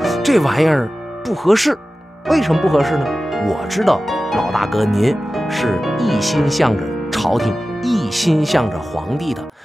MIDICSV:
0, 0, Header, 1, 2, 480
1, 0, Start_track
1, 0, Key_signature, -6, "minor"
1, 0, Tempo, 1086957
1, 28, Time_signature, 2, 2, 24, 8
1, 1468, Tempo, 1016949
1, 3388, Tempo, 1123596
1, 4287, End_track
2, 0, Start_track
2, 0, Title_t, "Grand piano"
2, 0, Program_c, 0, 0
2, 0, Control_c, 0, 64, 127
2, 2, Note_on_c, 0, 75, 69
2, 8, Note_on_c, 0, 34, 59
2, 13, Note_on_c, 0, 53, 49
2, 19, Note_on_c, 0, 74, 90
2, 24, Note_on_c, 0, 65, 70
2, 25, Note_on_c, 0, 58, 45
2, 35, Control_c, 0, 64, 0
2, 40, Note_off_c, 0, 75, 0
2, 119, Control_c, 0, 64, 127
2, 734, Note_off_c, 0, 65, 0
2, 749, Note_off_c, 0, 74, 0
2, 970, Note_off_c, 0, 34, 0
2, 976, Note_off_c, 0, 53, 0
2, 979, Note_off_c, 0, 58, 0
2, 995, Note_on_c, 0, 75, 83
2, 1000, Note_on_c, 0, 66, 69
2, 1003, Note_on_c, 0, 39, 63
2, 1005, Control_c, 0, 64, 0
2, 1082, Control_c, 0, 64, 127
2, 1111, Note_off_c, 0, 66, 0
2, 1117, Note_off_c, 0, 75, 0
2, 1118, Note_on_c, 0, 73, 77
2, 1123, Note_on_c, 0, 65, 54
2, 1126, Note_on_c, 0, 51, 44
2, 1231, Note_off_c, 0, 65, 0
2, 1235, Note_on_c, 0, 77, 87
2, 1237, Note_off_c, 0, 73, 0
2, 1240, Note_on_c, 0, 68, 58
2, 1245, Note_on_c, 0, 58, 46
2, 1311, Note_off_c, 0, 51, 0
2, 1347, Note_off_c, 0, 68, 0
2, 1349, Note_on_c, 0, 75, 82
2, 1353, Note_off_c, 0, 77, 0
2, 1355, Note_on_c, 0, 66, 60
2, 1360, Note_on_c, 0, 63, 56
2, 1427, Note_off_c, 0, 58, 0
2, 1461, Note_off_c, 0, 66, 0
2, 1466, Note_off_c, 0, 75, 0
2, 1466, Note_on_c, 0, 77, 85
2, 1469, Note_on_c, 0, 68, 55
2, 1475, Note_on_c, 0, 58, 49
2, 1477, Control_c, 0, 64, 0
2, 1545, Note_off_c, 0, 63, 0
2, 1571, Control_c, 0, 64, 127
2, 1595, Note_on_c, 0, 54, 43
2, 1665, Note_off_c, 0, 58, 0
2, 1693, Note_off_c, 0, 68, 0
2, 1700, Note_on_c, 0, 78, 73
2, 1707, Note_on_c, 0, 70, 62
2, 1708, Note_off_c, 0, 77, 0
2, 1710, Note_on_c, 0, 58, 47
2, 1784, Note_off_c, 0, 54, 0
2, 1819, Note_off_c, 0, 70, 0
2, 1824, Note_on_c, 0, 82, 93
2, 1825, Note_off_c, 0, 78, 0
2, 1830, Note_on_c, 0, 73, 76
2, 1837, Note_on_c, 0, 63, 47
2, 1901, Note_off_c, 0, 58, 0
2, 1932, Note_off_c, 0, 39, 0
2, 1937, Note_on_c, 0, 80, 97
2, 1940, Note_off_c, 0, 73, 0
2, 1942, Note_on_c, 0, 71, 67
2, 1946, Note_off_c, 0, 82, 0
2, 1951, Note_on_c, 0, 35, 60
2, 1952, Note_off_c, 0, 63, 0
2, 1955, Control_c, 0, 64, 0
2, 2027, Control_c, 0, 64, 127
2, 2070, Note_on_c, 0, 51, 44
2, 2192, Note_on_c, 0, 59, 52
2, 2259, Note_off_c, 0, 51, 0
2, 2310, Note_on_c, 0, 56, 48
2, 2379, Note_off_c, 0, 59, 0
2, 2402, Note_off_c, 0, 71, 0
2, 2418, Note_off_c, 0, 80, 0
2, 2419, Note_on_c, 0, 75, 88
2, 2424, Note_on_c, 0, 68, 64
2, 2431, Note_on_c, 0, 51, 52
2, 2497, Note_off_c, 0, 56, 0
2, 2531, Note_on_c, 0, 71, 80
2, 2533, Note_off_c, 0, 68, 0
2, 2538, Note_on_c, 0, 63, 59
2, 2539, Note_off_c, 0, 75, 0
2, 2543, Note_on_c, 0, 47, 48
2, 2616, Note_off_c, 0, 51, 0
2, 2649, Note_off_c, 0, 63, 0
2, 2652, Note_on_c, 0, 73, 76
2, 2655, Note_off_c, 0, 71, 0
2, 2658, Note_on_c, 0, 65, 59
2, 2664, Note_on_c, 0, 51, 48
2, 2732, Note_off_c, 0, 47, 0
2, 2769, Note_off_c, 0, 65, 0
2, 2771, Note_on_c, 0, 71, 79
2, 2774, Note_off_c, 0, 73, 0
2, 2777, Note_on_c, 0, 63, 62
2, 2781, Note_on_c, 0, 56, 56
2, 2852, Note_off_c, 0, 51, 0
2, 2880, Note_off_c, 0, 35, 0
2, 2889, Note_off_c, 0, 63, 0
2, 2889, Note_on_c, 0, 70, 90
2, 2894, Note_off_c, 0, 71, 0
2, 2897, Note_on_c, 0, 62, 64
2, 2899, Note_off_c, 0, 56, 0
2, 2903, Note_on_c, 0, 38, 62
2, 2906, Control_c, 0, 64, 0
2, 2989, Control_c, 0, 64, 127
2, 3023, Note_on_c, 0, 53, 47
2, 3144, Note_on_c, 0, 58, 55
2, 3216, Note_off_c, 0, 53, 0
2, 3274, Note_on_c, 0, 56, 52
2, 3340, Note_off_c, 0, 58, 0
2, 3369, Note_off_c, 0, 62, 0
2, 3377, Note_off_c, 0, 38, 0
2, 3384, Note_off_c, 0, 70, 0
2, 3389, Note_on_c, 0, 74, 83
2, 3393, Note_off_c, 0, 56, 0
2, 3395, Control_c, 0, 64, 0
2, 3395, Note_on_c, 0, 65, 56
2, 3399, Note_on_c, 0, 34, 59
2, 3461, Control_c, 0, 64, 127
2, 3514, Note_on_c, 0, 53, 38
2, 3628, Note_on_c, 0, 58, 43
2, 3697, Note_off_c, 0, 53, 0
2, 3744, Note_on_c, 0, 56, 45
2, 3816, Note_off_c, 0, 58, 0
2, 3847, Note_off_c, 0, 65, 0
2, 3852, Note_off_c, 0, 34, 0
2, 3855, Note_on_c, 0, 75, 75
2, 3860, Note_on_c, 0, 66, 52
2, 3861, Note_off_c, 0, 74, 0
2, 3863, Note_off_c, 0, 56, 0
2, 3867, Note_on_c, 0, 39, 51
2, 3868, Control_c, 0, 64, 0
2, 3955, Control_c, 0, 64, 127
2, 3995, Note_on_c, 0, 51, 37
2, 4109, Note_on_c, 0, 58, 44
2, 4185, Note_off_c, 0, 51, 0
2, 4234, Note_on_c, 0, 63, 40
2, 4287, Note_off_c, 0, 39, 0
2, 4287, Note_off_c, 0, 58, 0
2, 4287, Note_off_c, 0, 63, 0
2, 4287, Note_off_c, 0, 66, 0
2, 4287, Note_off_c, 0, 75, 0
2, 4287, End_track
0, 0, End_of_file